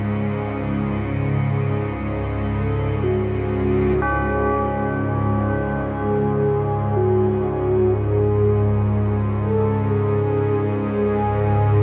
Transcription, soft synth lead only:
0, 0, Header, 1, 2, 480
1, 0, Start_track
1, 0, Tempo, 983607
1, 29, Time_signature, 4, 2, 24, 8
1, 5768, End_track
2, 0, Start_track
2, 0, Title_t, "Soft synth lead"
2, 0, Program_c, 0, 80
2, 1232, Note_on_c, 0, 69, 94
2, 1479, Note_on_c, 0, 66, 93
2, 1487, Note_off_c, 0, 69, 0
2, 1955, Note_on_c, 0, 68, 101
2, 1962, Note_off_c, 0, 66, 0
2, 2672, Note_off_c, 0, 68, 0
2, 2921, Note_on_c, 0, 68, 110
2, 3398, Note_on_c, 0, 66, 94
2, 3405, Note_off_c, 0, 68, 0
2, 3874, Note_on_c, 0, 68, 102
2, 3882, Note_off_c, 0, 66, 0
2, 4352, Note_off_c, 0, 68, 0
2, 4593, Note_on_c, 0, 69, 85
2, 4833, Note_on_c, 0, 68, 99
2, 4841, Note_off_c, 0, 69, 0
2, 5311, Note_off_c, 0, 68, 0
2, 5318, Note_on_c, 0, 68, 96
2, 5768, Note_off_c, 0, 68, 0
2, 5768, End_track
0, 0, End_of_file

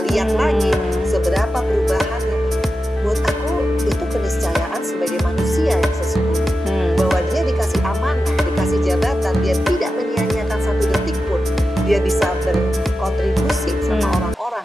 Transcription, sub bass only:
0, 0, Header, 1, 2, 480
1, 0, Start_track
1, 0, Tempo, 638298
1, 69, Time_signature, 4, 2, 24, 8
1, 10784, End_track
2, 0, Start_track
2, 0, Title_t, "Sub bass"
2, 0, Program_c, 0, 38
2, 66, Note_on_c, 0, 36, 96
2, 758, Note_off_c, 0, 36, 0
2, 786, Note_on_c, 0, 36, 80
2, 1479, Note_off_c, 0, 36, 0
2, 1504, Note_on_c, 0, 36, 87
2, 1958, Note_off_c, 0, 36, 0
2, 1984, Note_on_c, 0, 36, 92
2, 2678, Note_off_c, 0, 36, 0
2, 2704, Note_on_c, 0, 36, 80
2, 3397, Note_off_c, 0, 36, 0
2, 3905, Note_on_c, 0, 38, 96
2, 4598, Note_off_c, 0, 38, 0
2, 4625, Note_on_c, 0, 38, 86
2, 5318, Note_off_c, 0, 38, 0
2, 5345, Note_on_c, 0, 38, 83
2, 5798, Note_off_c, 0, 38, 0
2, 5826, Note_on_c, 0, 38, 94
2, 6518, Note_off_c, 0, 38, 0
2, 6545, Note_on_c, 0, 38, 82
2, 7238, Note_off_c, 0, 38, 0
2, 7746, Note_on_c, 0, 36, 99
2, 8439, Note_off_c, 0, 36, 0
2, 8471, Note_on_c, 0, 36, 80
2, 9161, Note_off_c, 0, 36, 0
2, 9188, Note_on_c, 0, 36, 83
2, 9640, Note_off_c, 0, 36, 0
2, 9670, Note_on_c, 0, 36, 92
2, 10360, Note_off_c, 0, 36, 0
2, 10388, Note_on_c, 0, 36, 82
2, 10784, Note_off_c, 0, 36, 0
2, 10784, End_track
0, 0, End_of_file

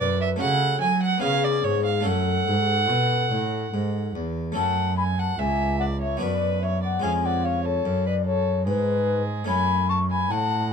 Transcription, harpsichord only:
0, 0, Header, 1, 2, 480
1, 0, Start_track
1, 0, Key_signature, 3, "minor"
1, 0, Tempo, 829876
1, 1186, Time_signature, 3, 2, 24, 8
1, 3596, Tempo, 818554
1, 6237, End_track
2, 0, Start_track
2, 0, Title_t, "Harpsichord"
2, 0, Program_c, 0, 6
2, 0, Note_on_c, 0, 62, 56
2, 0, Note_on_c, 0, 66, 55
2, 2, Note_on_c, 0, 42, 64
2, 209, Note_off_c, 0, 62, 0
2, 209, Note_on_c, 0, 57, 54
2, 211, Note_off_c, 0, 42, 0
2, 213, Note_off_c, 0, 66, 0
2, 218, Note_on_c, 0, 61, 55
2, 225, Note_on_c, 0, 66, 57
2, 235, Note_on_c, 0, 49, 60
2, 446, Note_off_c, 0, 49, 0
2, 469, Note_on_c, 0, 54, 65
2, 680, Note_off_c, 0, 57, 0
2, 682, Note_on_c, 0, 59, 55
2, 683, Note_off_c, 0, 54, 0
2, 684, Note_off_c, 0, 61, 0
2, 688, Note_off_c, 0, 66, 0
2, 692, Note_on_c, 0, 61, 55
2, 700, Note_on_c, 0, 68, 54
2, 708, Note_on_c, 0, 49, 62
2, 923, Note_off_c, 0, 49, 0
2, 948, Note_on_c, 0, 44, 61
2, 1160, Note_off_c, 0, 59, 0
2, 1161, Note_on_c, 0, 57, 49
2, 1163, Note_off_c, 0, 61, 0
2, 1165, Note_off_c, 0, 44, 0
2, 1169, Note_off_c, 0, 68, 0
2, 1170, Note_on_c, 0, 61, 50
2, 1178, Note_on_c, 0, 69, 48
2, 1189, Note_on_c, 0, 42, 55
2, 1407, Note_off_c, 0, 42, 0
2, 1408, Note_off_c, 0, 57, 0
2, 1413, Note_off_c, 0, 61, 0
2, 1434, Note_on_c, 0, 44, 51
2, 1651, Note_off_c, 0, 44, 0
2, 1672, Note_on_c, 0, 47, 54
2, 1892, Note_off_c, 0, 47, 0
2, 1915, Note_on_c, 0, 45, 51
2, 2134, Note_off_c, 0, 45, 0
2, 2162, Note_on_c, 0, 44, 49
2, 2378, Note_off_c, 0, 44, 0
2, 2403, Note_on_c, 0, 40, 49
2, 2612, Note_off_c, 0, 69, 0
2, 2615, Note_on_c, 0, 57, 52
2, 2619, Note_off_c, 0, 40, 0
2, 2624, Note_on_c, 0, 61, 51
2, 2634, Note_on_c, 0, 69, 55
2, 2643, Note_on_c, 0, 42, 59
2, 3097, Note_off_c, 0, 42, 0
2, 3119, Note_on_c, 0, 37, 58
2, 3560, Note_off_c, 0, 57, 0
2, 3565, Note_off_c, 0, 61, 0
2, 3569, Note_on_c, 0, 59, 51
2, 3570, Note_off_c, 0, 69, 0
2, 3573, Note_off_c, 0, 37, 0
2, 3577, Note_on_c, 0, 62, 52
2, 3588, Note_on_c, 0, 66, 52
2, 3593, Note_on_c, 0, 42, 56
2, 4049, Note_off_c, 0, 59, 0
2, 4052, Note_on_c, 0, 56, 49
2, 4053, Note_off_c, 0, 42, 0
2, 4053, Note_off_c, 0, 62, 0
2, 4059, Note_off_c, 0, 66, 0
2, 4062, Note_on_c, 0, 61, 53
2, 4070, Note_on_c, 0, 68, 53
2, 4078, Note_on_c, 0, 41, 60
2, 4530, Note_off_c, 0, 56, 0
2, 4535, Note_off_c, 0, 41, 0
2, 4556, Note_on_c, 0, 42, 58
2, 5013, Note_off_c, 0, 42, 0
2, 5035, Note_on_c, 0, 44, 60
2, 5485, Note_off_c, 0, 61, 0
2, 5489, Note_on_c, 0, 57, 52
2, 5490, Note_off_c, 0, 68, 0
2, 5492, Note_off_c, 0, 44, 0
2, 5497, Note_on_c, 0, 61, 51
2, 5507, Note_on_c, 0, 73, 49
2, 5517, Note_on_c, 0, 42, 60
2, 5972, Note_off_c, 0, 42, 0
2, 5994, Note_on_c, 0, 45, 55
2, 6237, Note_off_c, 0, 45, 0
2, 6237, Note_off_c, 0, 57, 0
2, 6237, Note_off_c, 0, 61, 0
2, 6237, Note_off_c, 0, 73, 0
2, 6237, End_track
0, 0, End_of_file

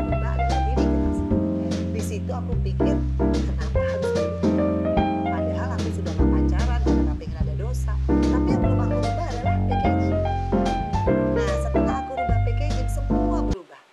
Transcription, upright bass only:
0, 0, Header, 1, 2, 480
1, 0, Start_track
1, 0, Tempo, 406504
1, 103, Time_signature, 3, 2, 24, 8
1, 15987, End_track
2, 0, Start_track
2, 0, Title_t, "Upright bass"
2, 0, Program_c, 0, 32
2, 101, Note_on_c, 0, 36, 81
2, 1173, Note_off_c, 0, 36, 0
2, 1224, Note_on_c, 0, 38, 55
2, 1372, Note_off_c, 0, 38, 0
2, 1385, Note_on_c, 0, 40, 61
2, 1532, Note_off_c, 0, 40, 0
2, 1546, Note_on_c, 0, 41, 76
2, 2935, Note_off_c, 0, 41, 0
2, 2981, Note_on_c, 0, 36, 84
2, 4373, Note_off_c, 0, 36, 0
2, 4423, Note_on_c, 0, 41, 77
2, 5815, Note_off_c, 0, 41, 0
2, 5865, Note_on_c, 0, 41, 78
2, 7256, Note_off_c, 0, 41, 0
2, 7307, Note_on_c, 0, 36, 86
2, 8377, Note_off_c, 0, 36, 0
2, 8430, Note_on_c, 0, 38, 60
2, 8575, Note_off_c, 0, 38, 0
2, 8586, Note_on_c, 0, 37, 62
2, 8733, Note_off_c, 0, 37, 0
2, 8745, Note_on_c, 0, 36, 77
2, 9978, Note_off_c, 0, 36, 0
2, 10027, Note_on_c, 0, 32, 59
2, 10174, Note_off_c, 0, 32, 0
2, 10182, Note_on_c, 0, 31, 78
2, 11096, Note_off_c, 0, 31, 0
2, 11140, Note_on_c, 0, 30, 76
2, 11588, Note_off_c, 0, 30, 0
2, 11621, Note_on_c, 0, 29, 75
2, 12696, Note_off_c, 0, 29, 0
2, 12752, Note_on_c, 0, 39, 62
2, 12898, Note_off_c, 0, 39, 0
2, 12909, Note_on_c, 0, 43, 68
2, 13056, Note_off_c, 0, 43, 0
2, 13062, Note_on_c, 0, 36, 80
2, 13977, Note_off_c, 0, 36, 0
2, 14024, Note_on_c, 0, 38, 71
2, 14471, Note_off_c, 0, 38, 0
2, 14507, Note_on_c, 0, 31, 85
2, 15900, Note_off_c, 0, 31, 0
2, 15946, Note_on_c, 0, 36, 78
2, 15987, Note_off_c, 0, 36, 0
2, 15987, End_track
0, 0, End_of_file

